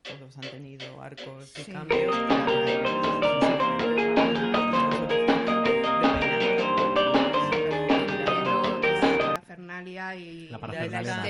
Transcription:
<<
  \new Staff \with { instrumentName = "Clean electric guitar" } { \time 5/4 \key c \minor \tempo 4 = 160 r1 r4 | bes'8 ees''4 bes'4 c''4 d''4 c''8 | bes'8 aes'8 bes'8 aes'8 ees''8 c''4 bes'4 ees''8 | bes'8 ees''4 bes'4 c''4 d''4 c''8 |
bes'8 aes'8 bes'8 aes'8 ees''8 c''4 bes'4 ees''8 | }
  \new Staff \with { instrumentName = "Clean electric guitar" } { \time 5/4 \key c \minor << { r1 r4 | r8 bes4 g'8 ees'4. bes'4 bes8~ | bes8 bes4 g'16 bes'16 ees'4. aes'4 bes8~ | bes8 bes4 g'8 ees'4. g'16 bes'4~ bes'16 |
r8 d'4 g'8 ees'4. g'4. | } \\ { r1 r4 | c4 g4. g,4. c4 | bes,4 f4. bes,4. bes,4 | c4 g4. g,4. c8 d8 |
ees4 g4. bes,4. ees8 d8 | } >> }
  \new Staff \with { instrumentName = "Fingered electric bass" } { \clef bass \time 5/4 \key c \minor r1 r4 | c,16 r16 c,16 r16 c16 r16 c8 c,8 r8 c,8 g,16 c8 r8 c,16 | bes,,16 bes,,8. aes,,16 ees,8 r8 g,8 r8. bes,,8 f,16 r16 bes,8 | c,16 r16 c,16 r16 c16 r16 c8 c,8 r8 c,8 g,16 c8 r8 g,16 |
ees,16 ees,8. d,16 g,8 r8 c8 r8. ees,8 d,8 c,8 | }
  \new DrumStaff \with { instrumentName = "Drums" } \drummode { \time 5/4 hh4 hh4 hh4 hh4 hh4 | <hh bd>8 hh8 <hh sn>8 <hh bd>8 hh8 hh8 <hh bd sn>8 hh8 <hh sn>8 hh8 | <hh bd>8 hh8 <hh sn>8 <hh bd>8 <hh bd>8 <hh sn>8 <hh bd>8 hh8 <hh sn>8 <hh bd>8 | <hh bd>8 hh8 <hh sn>8 <hh bd>8 <hh sn>8 hh8 <hh bd sn>8 hh8 <hh sn>8 hh8 |
<hh bd>8 hh8 <hh sn>8 <hh bd>8 <hh bd>8 hh8 <hh bd>8 hh8 <hh sn>8 <hh bd>8 | }
>>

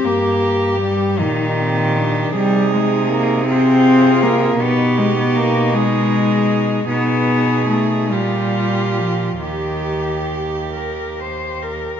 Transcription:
<<
  \new Staff \with { instrumentName = "Cello" } { \time 6/8 \key ees \major \tempo 4. = 52 g'4. g'4. | aes'4. aes'4. | g'4. aes'4. | gis'4. g'4. |
g'2~ g'8. r16 | }
  \new Staff \with { instrumentName = "Cello" } { \time 6/8 \key ees \major g'4. ees'8 c'8 d'8 | ees'4. f'4. | ees'2. | dis'4. f'4. |
g'4. bes'8 c''8 bes'8 | }
  \new Staff \with { instrumentName = "Cello" } { \clef bass \time 6/8 \key ees \major bes4 g8 ees4. | g8 aes8 bes8 c'4 bes8 | ces'8 aes16 ces'16 bes8 aes4. | b4 a8 g4 f8 |
ees4. r4. | }
  \new Staff \with { instrumentName = "Cello" } { \clef bass \time 6/8 \key ees \major g,4. bes,4. | c2. | ces2. | b,4. bes,4. |
ees,2~ ees,8. r16 | }
>>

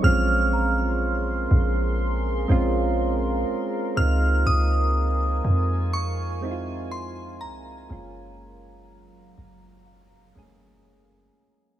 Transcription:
<<
  \new Staff \with { instrumentName = "Synth bell" } { \time 4/4 \key bes \minor \tempo 4 = 61 f'''2 r2 | f'''8 ees'''4. des'''4 c'''8 bes''8~ | bes''2. r4 | }
  \new Staff \with { instrumentName = "Celesta" } { \time 4/4 \key bes \minor r8 bes''2.~ bes''16 r16 | r1 | aes''2 f''2 | }
  \new Staff \with { instrumentName = "Ambient pad" } { \time 4/4 \key bes \minor << { <aes' c'''>1 | <f' aes''>1 | <ges bes''>1 | } \\ { bes'1~ | bes'1 | f''1 | } >> }
  \new Staff \with { instrumentName = "Synth keys" } { \time 4/4 \key bes \minor <aes c' des' f'>4. r4 <aes c' des' f'>4~ <aes c' des' f'>16 r16 | <aes c' ees' f'>4. r4 <aes c' ees' fes' f'>4~ <aes c' ees' fes' f'>16 r16 | <aes bes des' f'>4. r4 <aes a bes des' aes'>4~ <aes a bes des' aes'>16 r16 | }
  \new Staff \with { instrumentName = "808-style bass" } { \clef bass \time 4/4 \key bes \minor bes,,4. bes,,4 bes,,4 r8 | des,8 des,4 f,2 c,8 | ges,,4. ges,,4 ges,,4 r8 | }
>>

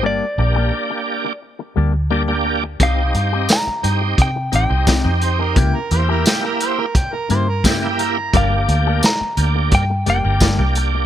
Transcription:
<<
  \new Staff \with { instrumentName = "Clean electric guitar" } { \time 4/4 \key g \minor \tempo 4 = 87 d''2 r2 | f''4 bes''4 g''8 g''4 r8 | r1 | f''4 bes''4 g''8 g''4 r8 | }
  \new Staff \with { instrumentName = "Harmonica" } { \time 4/4 \key g \minor r1 | r2. r8 c''16 bes'16 | g''16 ais'16 c''16 ais'16 g''16 ais'16 c''16 ais'16 g''16 ais'16 c''16 ais'16 g''8 ais''8 | r1 | }
  \new Staff \with { instrumentName = "Tonewheel organ" } { \time 4/4 \key g \minor r8 <bes d' g'>4~ <bes d' g'>16 r4 r16 <bes d' g'>16 <bes d' g'>8 r16 | <c' ees' g'>4 r8 <c' ees' g'>8. r16 <c' ees' g'>16 <c' ees' g'>16 r16 <c' ees' g'>8. | r8 <ais e' g'>4~ <ais e' g'>16 r4 r16 <ais e' g'>16 <ais e' g'>8 r16 | <bes d' g'>4 r8 <bes d' g'>8. r16 <bes d' g'>16 <bes d' g'>16 r16 <bes d' g'>8. | }
  \new Staff \with { instrumentName = "Clean electric guitar" } { \time 4/4 \key g \minor <g bes d' g'>16 r8 <bes d' g'>16 r4. <g bes d' g'>16 r16 <g bes d' g'>16 r8. | <c c' ees' g'>16 r8 <c' ees' g'>16 r4. <c c' ees' g'>16 r16 <c c' ees' g'>16 r8. | <cis ais e' g'>16 r8 <ais e' g'>16 r4. <cis ais e' g'>16 r16 <cis ais e' g'>16 r8. | <g bes d' g'>16 r8 <bes d' g'>16 r4. <g bes d' g'>16 r16 <g bes d' g'>16 r8. | }
  \new Staff \with { instrumentName = "Fingered electric bass" } { \clef bass \time 4/4 \key g \minor g,,16 r16 bes,,8 r4. d,4. | c,8 g,8 r8 g,8 c8 a,,16 c,8 f,8. | cis,16 r16 e,8 r4. g,4. | g,,8 d,8 r8 d,8 g,8 f,,16 g,,8 c,8. | }
  \new DrumStaff \with { instrumentName = "Drums" } \drummode { \time 4/4 r4 r4 r4 r4 | <hh bd>8 hh8 <hh sn tamb>8 hh8 <hh bd>8 hh8 <hh bd sn tamb>8 hh8 | <hh bd>8 hh8 <hh sn tamb>8 hh8 <hh bd>8 hh8 <hh bd sn tamb>8 hh8 | <hh bd>8 hh8 <hh sn tamb>8 hh8 <hh bd>8 hh8 <hh bd sn tamb>8 hh8 | }
>>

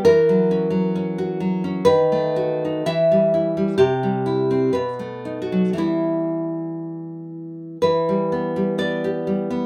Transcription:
\new Staff \with { instrumentName = "Nylon-string guitar" } { \time 2/4 \key e \minor \tempo 4 = 62 << { ais'2 | b'4 e''4 | g'4 \tuplet 3/2 { b'4 fis'8 } | e'4. r8 |
b'4 d''4 | } \\ { e16 fis16 cis'16 fis16 cis'16 fis'16 fis16 cis'16 | dis16 a16 fis'16 dis'16 e16 g16 e'16 g16 | c16 g16 e'16 c'16 b,16 a16 dis'16 fis16 | <e g b>2 |
e16 g16 b16 g16 b16 g'16 g16 b16 | } >> }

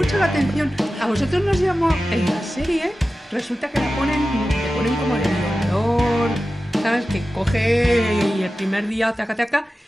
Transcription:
<<
  \new Staff \with { instrumentName = "Distorted electric guitar" } { \clef bass \time 4/4 \key c \major \tempo 4 = 81 g,8 g,8 r8 g,8 g,8 f8 r4 | r4 c4 d4 g,8 g,8 | g,8 g,8 r8 g,8 g,8 f8 r4 | }
  \new Staff \with { instrumentName = "Picked electric bass" } { \clef bass \time 4/4 \key c \major g,,8 g,,8 r8 g,,8 g,,8 f,8 r4 | r4 c,4 d,4 g,,8 g,,8 | g,,8 g,,8 r8 g,,8 g,,8 f,8 r4 | }
  \new DrumStaff \with { instrumentName = "Drums" } \drummode { \time 4/4 <bd cymr>8 cymr8 <cymr sn>8 cymr8 <bd cymr>8 <bd cymr>8 <cymr sn>8 cymr8 | <bd cymr>8 cymr8 <cymr sn>8 cymr8 <bd cymr>8 cymr8 <cymr sn>8 cymr8 | <bd cymr>8 cymr8 <cymr sn>8 cymr8 <bd cymr>8 <bd cymr>8 <cymr sn>8 cymr8 | }
>>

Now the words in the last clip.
mucho la atención. A vosotros nos llamó en la serie, resulta que la ponen, le ponen como de violador, ¿sabes? Que coge y el primer día taca taca.